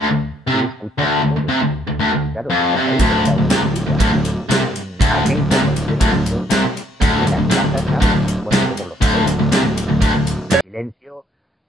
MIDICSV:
0, 0, Header, 1, 5, 480
1, 0, Start_track
1, 0, Tempo, 502092
1, 934, Time_signature, 4, 2, 24, 8
1, 10140, End_track
2, 0, Start_track
2, 0, Title_t, "Lead electric guitar"
2, 0, Program_c, 0, 29
2, 10077, Note_on_c, 0, 74, 81
2, 10140, Note_off_c, 0, 74, 0
2, 10140, End_track
3, 0, Start_track
3, 0, Title_t, "Overdriven electric guitar"
3, 0, Program_c, 1, 29
3, 96, Note_on_c, 1, 38, 65
3, 287, Note_off_c, 1, 38, 0
3, 450, Note_on_c, 1, 48, 97
3, 565, Note_off_c, 1, 48, 0
3, 936, Note_on_c, 1, 38, 98
3, 1169, Note_off_c, 1, 38, 0
3, 1179, Note_on_c, 1, 38, 70
3, 1297, Note_off_c, 1, 38, 0
3, 1308, Note_on_c, 1, 38, 67
3, 1414, Note_off_c, 1, 38, 0
3, 1418, Note_on_c, 1, 48, 95
3, 1530, Note_off_c, 1, 48, 0
3, 1551, Note_on_c, 1, 38, 70
3, 1736, Note_off_c, 1, 38, 0
3, 1793, Note_on_c, 1, 38, 62
3, 1894, Note_off_c, 1, 38, 0
3, 1906, Note_on_c, 1, 38, 97
3, 2014, Note_off_c, 1, 38, 0
3, 2035, Note_on_c, 1, 38, 63
3, 2218, Note_off_c, 1, 38, 0
3, 2387, Note_on_c, 1, 41, 95
3, 2616, Note_off_c, 1, 41, 0
3, 2638, Note_on_c, 1, 48, 89
3, 2860, Note_off_c, 1, 48, 0
3, 2864, Note_on_c, 1, 38, 101
3, 3094, Note_off_c, 1, 38, 0
3, 3112, Note_on_c, 1, 38, 67
3, 3221, Note_off_c, 1, 38, 0
3, 3233, Note_on_c, 1, 38, 68
3, 3343, Note_off_c, 1, 38, 0
3, 3346, Note_on_c, 1, 48, 96
3, 3456, Note_off_c, 1, 48, 0
3, 3468, Note_on_c, 1, 38, 64
3, 3655, Note_off_c, 1, 38, 0
3, 3705, Note_on_c, 1, 38, 62
3, 3815, Note_off_c, 1, 38, 0
3, 3826, Note_on_c, 1, 38, 103
3, 3936, Note_off_c, 1, 38, 0
3, 3948, Note_on_c, 1, 38, 62
3, 4136, Note_off_c, 1, 38, 0
3, 4293, Note_on_c, 1, 48, 98
3, 4409, Note_off_c, 1, 48, 0
3, 4788, Note_on_c, 1, 38, 99
3, 5009, Note_off_c, 1, 38, 0
3, 5020, Note_on_c, 1, 38, 66
3, 5123, Note_off_c, 1, 38, 0
3, 5134, Note_on_c, 1, 38, 68
3, 5257, Note_off_c, 1, 38, 0
3, 5263, Note_on_c, 1, 48, 101
3, 5371, Note_off_c, 1, 48, 0
3, 5375, Note_on_c, 1, 38, 69
3, 5569, Note_off_c, 1, 38, 0
3, 5621, Note_on_c, 1, 38, 63
3, 5728, Note_off_c, 1, 38, 0
3, 5739, Note_on_c, 1, 38, 100
3, 5844, Note_off_c, 1, 38, 0
3, 5856, Note_on_c, 1, 38, 68
3, 6049, Note_off_c, 1, 38, 0
3, 6213, Note_on_c, 1, 48, 96
3, 6329, Note_off_c, 1, 48, 0
3, 6702, Note_on_c, 1, 38, 96
3, 6925, Note_off_c, 1, 38, 0
3, 6936, Note_on_c, 1, 38, 66
3, 7049, Note_off_c, 1, 38, 0
3, 7060, Note_on_c, 1, 38, 72
3, 7162, Note_off_c, 1, 38, 0
3, 7166, Note_on_c, 1, 48, 103
3, 7284, Note_off_c, 1, 48, 0
3, 7294, Note_on_c, 1, 38, 67
3, 7487, Note_off_c, 1, 38, 0
3, 7535, Note_on_c, 1, 38, 71
3, 7640, Note_off_c, 1, 38, 0
3, 7651, Note_on_c, 1, 38, 104
3, 7764, Note_off_c, 1, 38, 0
3, 7775, Note_on_c, 1, 38, 66
3, 7967, Note_off_c, 1, 38, 0
3, 8139, Note_on_c, 1, 48, 100
3, 8250, Note_off_c, 1, 48, 0
3, 8612, Note_on_c, 1, 38, 99
3, 8843, Note_off_c, 1, 38, 0
3, 8855, Note_on_c, 1, 38, 73
3, 8970, Note_off_c, 1, 38, 0
3, 8981, Note_on_c, 1, 38, 71
3, 9096, Note_off_c, 1, 38, 0
3, 9100, Note_on_c, 1, 48, 99
3, 9209, Note_off_c, 1, 48, 0
3, 9218, Note_on_c, 1, 38, 66
3, 9406, Note_off_c, 1, 38, 0
3, 9461, Note_on_c, 1, 38, 67
3, 9568, Note_off_c, 1, 38, 0
3, 9580, Note_on_c, 1, 38, 99
3, 9687, Note_off_c, 1, 38, 0
3, 9701, Note_on_c, 1, 38, 60
3, 9886, Note_off_c, 1, 38, 0
3, 10051, Note_on_c, 1, 41, 98
3, 10140, Note_off_c, 1, 41, 0
3, 10140, End_track
4, 0, Start_track
4, 0, Title_t, "Picked electric bass"
4, 0, Program_c, 2, 34
4, 2861, Note_on_c, 2, 26, 94
4, 3083, Note_off_c, 2, 26, 0
4, 3108, Note_on_c, 2, 26, 73
4, 3215, Note_off_c, 2, 26, 0
4, 3229, Note_on_c, 2, 26, 74
4, 3336, Note_off_c, 2, 26, 0
4, 3353, Note_on_c, 2, 36, 82
4, 3458, Note_off_c, 2, 36, 0
4, 3472, Note_on_c, 2, 26, 68
4, 3689, Note_off_c, 2, 26, 0
4, 3706, Note_on_c, 2, 26, 75
4, 3814, Note_off_c, 2, 26, 0
4, 3825, Note_on_c, 2, 26, 86
4, 3934, Note_off_c, 2, 26, 0
4, 3952, Note_on_c, 2, 26, 72
4, 4169, Note_off_c, 2, 26, 0
4, 4300, Note_on_c, 2, 36, 89
4, 4411, Note_off_c, 2, 36, 0
4, 4785, Note_on_c, 2, 26, 94
4, 5006, Note_off_c, 2, 26, 0
4, 5025, Note_on_c, 2, 26, 72
4, 5134, Note_off_c, 2, 26, 0
4, 5146, Note_on_c, 2, 26, 71
4, 5255, Note_off_c, 2, 26, 0
4, 5260, Note_on_c, 2, 36, 80
4, 5372, Note_off_c, 2, 36, 0
4, 5377, Note_on_c, 2, 26, 69
4, 5601, Note_off_c, 2, 26, 0
4, 5623, Note_on_c, 2, 26, 74
4, 5733, Note_off_c, 2, 26, 0
4, 5751, Note_on_c, 2, 26, 87
4, 5857, Note_off_c, 2, 26, 0
4, 5863, Note_on_c, 2, 26, 73
4, 6084, Note_off_c, 2, 26, 0
4, 6232, Note_on_c, 2, 36, 86
4, 6337, Note_off_c, 2, 36, 0
4, 6710, Note_on_c, 2, 26, 93
4, 6928, Note_off_c, 2, 26, 0
4, 6939, Note_on_c, 2, 26, 70
4, 7043, Note_off_c, 2, 26, 0
4, 7049, Note_on_c, 2, 26, 76
4, 7164, Note_off_c, 2, 26, 0
4, 7173, Note_on_c, 2, 36, 85
4, 7286, Note_off_c, 2, 36, 0
4, 7303, Note_on_c, 2, 26, 73
4, 7523, Note_off_c, 2, 26, 0
4, 7537, Note_on_c, 2, 26, 74
4, 7648, Note_off_c, 2, 26, 0
4, 7673, Note_on_c, 2, 26, 94
4, 7768, Note_off_c, 2, 26, 0
4, 7773, Note_on_c, 2, 26, 73
4, 7997, Note_off_c, 2, 26, 0
4, 8134, Note_on_c, 2, 36, 93
4, 8246, Note_off_c, 2, 36, 0
4, 8624, Note_on_c, 2, 26, 88
4, 8842, Note_off_c, 2, 26, 0
4, 8856, Note_on_c, 2, 26, 72
4, 8966, Note_off_c, 2, 26, 0
4, 8979, Note_on_c, 2, 26, 77
4, 9088, Note_off_c, 2, 26, 0
4, 9108, Note_on_c, 2, 36, 83
4, 9210, Note_off_c, 2, 36, 0
4, 9216, Note_on_c, 2, 26, 69
4, 9436, Note_off_c, 2, 26, 0
4, 9456, Note_on_c, 2, 26, 72
4, 9565, Note_off_c, 2, 26, 0
4, 9583, Note_on_c, 2, 26, 92
4, 9689, Note_off_c, 2, 26, 0
4, 9697, Note_on_c, 2, 26, 71
4, 9916, Note_off_c, 2, 26, 0
4, 10060, Note_on_c, 2, 29, 91
4, 10140, Note_off_c, 2, 29, 0
4, 10140, End_track
5, 0, Start_track
5, 0, Title_t, "Drums"
5, 2862, Note_on_c, 9, 51, 82
5, 2865, Note_on_c, 9, 36, 93
5, 2957, Note_off_c, 9, 51, 0
5, 2961, Note_off_c, 9, 36, 0
5, 3110, Note_on_c, 9, 51, 63
5, 3205, Note_off_c, 9, 51, 0
5, 3347, Note_on_c, 9, 51, 78
5, 3358, Note_on_c, 9, 38, 104
5, 3443, Note_off_c, 9, 51, 0
5, 3453, Note_off_c, 9, 38, 0
5, 3591, Note_on_c, 9, 51, 63
5, 3687, Note_off_c, 9, 51, 0
5, 3825, Note_on_c, 9, 36, 97
5, 3827, Note_on_c, 9, 51, 89
5, 3921, Note_off_c, 9, 36, 0
5, 3923, Note_off_c, 9, 51, 0
5, 4061, Note_on_c, 9, 51, 66
5, 4157, Note_off_c, 9, 51, 0
5, 4309, Note_on_c, 9, 51, 86
5, 4319, Note_on_c, 9, 38, 105
5, 4404, Note_off_c, 9, 51, 0
5, 4415, Note_off_c, 9, 38, 0
5, 4547, Note_on_c, 9, 51, 62
5, 4643, Note_off_c, 9, 51, 0
5, 4787, Note_on_c, 9, 36, 99
5, 4795, Note_on_c, 9, 51, 91
5, 4883, Note_off_c, 9, 36, 0
5, 4890, Note_off_c, 9, 51, 0
5, 5027, Note_on_c, 9, 51, 68
5, 5122, Note_off_c, 9, 51, 0
5, 5269, Note_on_c, 9, 51, 80
5, 5280, Note_on_c, 9, 38, 102
5, 5365, Note_off_c, 9, 51, 0
5, 5375, Note_off_c, 9, 38, 0
5, 5509, Note_on_c, 9, 51, 68
5, 5605, Note_off_c, 9, 51, 0
5, 5743, Note_on_c, 9, 51, 90
5, 5746, Note_on_c, 9, 36, 93
5, 5838, Note_off_c, 9, 51, 0
5, 5841, Note_off_c, 9, 36, 0
5, 5986, Note_on_c, 9, 51, 60
5, 6081, Note_off_c, 9, 51, 0
5, 6219, Note_on_c, 9, 51, 86
5, 6229, Note_on_c, 9, 38, 100
5, 6314, Note_off_c, 9, 51, 0
5, 6325, Note_off_c, 9, 38, 0
5, 6472, Note_on_c, 9, 51, 55
5, 6568, Note_off_c, 9, 51, 0
5, 6708, Note_on_c, 9, 36, 97
5, 6712, Note_on_c, 9, 51, 84
5, 6803, Note_off_c, 9, 36, 0
5, 6808, Note_off_c, 9, 51, 0
5, 6950, Note_on_c, 9, 51, 61
5, 7045, Note_off_c, 9, 51, 0
5, 7180, Note_on_c, 9, 51, 81
5, 7191, Note_on_c, 9, 38, 98
5, 7276, Note_off_c, 9, 51, 0
5, 7286, Note_off_c, 9, 38, 0
5, 7432, Note_on_c, 9, 51, 65
5, 7528, Note_off_c, 9, 51, 0
5, 7666, Note_on_c, 9, 36, 97
5, 7670, Note_on_c, 9, 51, 78
5, 7762, Note_off_c, 9, 36, 0
5, 7766, Note_off_c, 9, 51, 0
5, 7916, Note_on_c, 9, 51, 61
5, 8011, Note_off_c, 9, 51, 0
5, 8148, Note_on_c, 9, 51, 81
5, 8159, Note_on_c, 9, 38, 109
5, 8244, Note_off_c, 9, 51, 0
5, 8255, Note_off_c, 9, 38, 0
5, 8386, Note_on_c, 9, 51, 61
5, 8482, Note_off_c, 9, 51, 0
5, 8622, Note_on_c, 9, 36, 91
5, 8626, Note_on_c, 9, 51, 93
5, 8718, Note_off_c, 9, 36, 0
5, 8722, Note_off_c, 9, 51, 0
5, 8866, Note_on_c, 9, 51, 71
5, 8961, Note_off_c, 9, 51, 0
5, 9102, Note_on_c, 9, 51, 89
5, 9113, Note_on_c, 9, 38, 100
5, 9198, Note_off_c, 9, 51, 0
5, 9208, Note_off_c, 9, 38, 0
5, 9345, Note_on_c, 9, 51, 71
5, 9440, Note_off_c, 9, 51, 0
5, 9576, Note_on_c, 9, 36, 95
5, 9578, Note_on_c, 9, 51, 86
5, 9672, Note_off_c, 9, 36, 0
5, 9674, Note_off_c, 9, 51, 0
5, 9817, Note_on_c, 9, 51, 68
5, 9913, Note_off_c, 9, 51, 0
5, 10044, Note_on_c, 9, 51, 83
5, 10054, Note_on_c, 9, 38, 103
5, 10139, Note_off_c, 9, 51, 0
5, 10140, Note_off_c, 9, 38, 0
5, 10140, End_track
0, 0, End_of_file